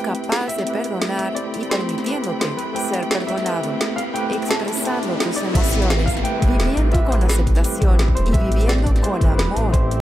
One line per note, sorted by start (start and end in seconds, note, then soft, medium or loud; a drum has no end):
0.00 0.63 A3 medium
0.00 5.51 A3 medium
0.00 0.64 C4 medium
0.00 5.51 C4 medium
0.00 0.65 E4 medium
0.00 0.65 G4 medium
0.00 0.66 B4 loud
0.00 0.50 G5 medium
0.00 5.51 G5 medium
0.00 5.51 B5 medium
0.00 riser medium
0.15 closed hi-hat medium
0.24 closed hi-hat soft
0.32 snare loud
0.32 closed hi-hat medium
0.41 snare soft
0.48 1.16 E5 loud
0.48 closed hi-hat medium
0.59 snare soft
0.59 closed hi-hat soft
0.64 1.32 A3 medium
0.64 1.34 C4 medium
0.64 1.34 E4 medium
0.64 closed hi-hat medium
0.68 1.35 G4 medium
0.68 1.36 B4 medium
0.84 closed hi-hat medium
1.02 snare loud
1.02 closed hi-hat medium
1.17 1.36 E5 medium
1.17 closed hi-hat medium
1.33 2.02 A3 medium
1.33 2.03 C4 medium
1.33 2.04 E4 medium
1.33 1.72 D5 medium
1.33 closed hi-hat medium
1.38 2.05 G4 medium
1.38 2.06 C5 loud
1.54 closed hi-hat medium
1.63 closed hi-hat soft
1.70 2.19 C5 medium
1.70 snare loud
1.70 closed hi-hat medium
1.80 snare soft
1.89 closed hi-hat medium
1.98 snare soft
1.98 closed hi-hat soft
2.03 2.72 A3 medium
2.03 2.73 C4 medium
2.03 2.74 E4 medium
2.03 closed hi-hat medium
2.08 2.75 G4 medium
2.08 2.75 B4 medium
2.24 closed hi-hat medium
2.40 2.58 C5 medium
2.40 snare loud
2.40 closed hi-hat medium
2.57 2.76 B4 medium
2.57 closed hi-hat medium
2.73 3.41 A3 medium
2.73 3.43 C4 medium
2.73 3.44 E4 medium
2.73 3.29 G5 loud
2.73 closed hi-hat medium
2.78 3.45 G4 medium
2.78 3.45 B4 loud
2.94 closed hi-hat medium
3.03 closed hi-hat soft
3.11 snare loud
3.11 closed hi-hat medium
3.20 snare soft
3.27 3.93 E5 loud
3.27 closed hi-hat medium
3.38 snare soft
3.38 closed hi-hat soft
3.43 4.11 A3 medium
3.43 4.13 C4 medium
3.43 4.14 E4 medium
3.43 closed hi-hat medium
3.47 4.14 G4 medium
3.47 4.15 B4 medium
3.63 closed hi-hat medium
3.81 snare loud
3.81 closed hi-hat medium
3.96 4.01 F5 loud
3.96 closed hi-hat medium
4.12 4.81 A3 loud
4.12 4.82 C4 medium
4.12 4.83 E4 medium
4.12 4.51 G5 loud
4.12 closed hi-hat medium
4.17 4.84 G4 medium
4.17 4.85 B4 loud
4.33 closed hi-hat medium
4.42 closed hi-hat soft
4.49 4.98 A5 loud
4.49 snare loud
4.49 closed hi-hat medium
4.60 snare soft
4.68 closed hi-hat medium
4.77 snare soft
4.77 closed hi-hat soft
4.82 5.51 A3 medium
4.82 5.52 C4 medium
4.82 5.53 E4 medium
4.82 closed hi-hat medium
4.87 5.54 G4 medium
4.87 5.55 B4 medium
5.03 closed hi-hat medium
5.20 snare loud
5.20 closed hi-hat medium
5.36 5.53 D5 loud
5.36 closed hi-hat medium
5.52 6.23 A1 loud
5.52 10.00 G3 medium
5.52 6.21 A3 loud
5.52 6.22 C4 medium
5.52 10.00 C4 medium
5.52 6.23 E4 medium
5.52 8.31 B4 medium
5.52 6.08 E5 loud
5.52 kick loud
5.52 closed hi-hat loud
5.52 crash loud
5.52 downlifter medium
5.57 6.24 G4 medium
5.57 6.25 B4 loud
5.73 closed hi-hat medium
5.82 closed hi-hat soft
5.90 snare loud
5.90 closed hi-hat loud
5.99 snare soft
6.06 6.25 F5 loud
6.06 kick medium
6.06 closed hi-hat medium
6.17 snare soft
6.17 closed hi-hat soft
6.23 6.38 A3 medium
6.23 6.40 C4 medium
6.23 6.41 E4 medium
6.23 6.41 G4 medium
6.23 6.41 B4 medium
6.23 6.96 G5 loud
6.23 closed hi-hat medium
6.39 6.61 G1 medium
6.39 6.90 A3 medium
6.39 6.92 C4 medium
6.39 6.93 E4 medium
6.39 kick loud
6.39 closed hi-hat medium
6.44 6.93 G4 medium
6.44 6.94 B4 loud
6.60 6.68 E1 loud
6.60 snare loud
6.60 closed hi-hat loud
6.77 6.93 A1 medium
6.77 closed hi-hat medium
6.92 7.63 A1 loud
6.92 7.61 A3 medium
6.92 7.62 C4 medium
6.92 7.62 E4 medium
6.92 7.10 E5 loud
6.92 kick loud
6.92 closed hi-hat medium
6.96 7.63 G4 medium
6.96 7.64 B4 loud
7.10 7.15 C5 medium
7.10 closed hi-hat medium
7.21 closed hi-hat soft
7.28 7.95 B4 medium
7.28 snare loud
7.28 closed hi-hat medium
7.38 snare soft
7.47 kick medium
7.47 closed hi-hat medium
7.56 snare soft
7.56 closed hi-hat soft
7.63 7.77 A3 medium
7.63 7.79 C4 medium
7.63 7.80 E4 medium
7.63 7.80 G4 medium
7.63 7.81 B4 medium
7.63 closed hi-hat loud
7.79 8.30 A3 medium
7.79 8.31 C4 medium
7.79 8.32 E4 medium
7.79 kick loud
7.79 closed hi-hat medium
7.83 8.33 G4 medium
7.83 8.34 B4 loud
7.91 8.15 A1 medium
7.99 snare loud
7.99 closed hi-hat medium
8.08 kick medium
8.15 8.33 E1 medium
8.15 8.34 C5 medium
8.15 closed hi-hat medium
8.26 closed hi-hat soft
8.31 9.03 A1 loud
8.31 9.00 A3 medium
8.31 9.01 C4 medium
8.31 9.02 E4 medium
8.31 8.69 E5 loud
8.31 kick loud
8.31 closed hi-hat medium
8.36 9.03 G4 medium
8.36 9.03 B4 loud
8.52 closed hi-hat medium
8.61 closed hi-hat soft
8.68 9.04 D5 loud
8.68 snare loud
8.68 closed hi-hat medium
8.78 snare soft
8.86 kick medium
8.86 closed hi-hat medium
8.96 snare soft
8.96 closed hi-hat soft
9.02 9.17 A3 medium
9.02 9.19 C4 medium
9.02 9.20 E4 medium
9.02 9.20 G4 medium
9.02 9.20 B4 medium
9.02 9.39 C5 medium
9.02 closed hi-hat medium
9.18 9.40 G1 medium
9.18 9.70 A3 medium
9.18 9.71 C4 medium
9.18 9.72 E4 medium
9.18 kick loud
9.18 closed hi-hat medium
9.23 9.72 G4 medium
9.23 9.73 B4 loud
9.38 9.47 E1 loud
9.38 9.71 B4 medium
9.38 snare loud
9.38 closed hi-hat medium
9.56 9.72 A1 medium
9.56 closed hi-hat medium
9.71 10.00 A1 loud
9.71 10.00 A3 loud
9.71 10.00 C4 medium
9.71 10.00 E4 medium
9.71 10.00 C5 medium
9.71 kick loud
9.71 closed hi-hat medium
9.75 10.00 G4 medium
9.75 10.00 C5 loud
9.91 closed hi-hat medium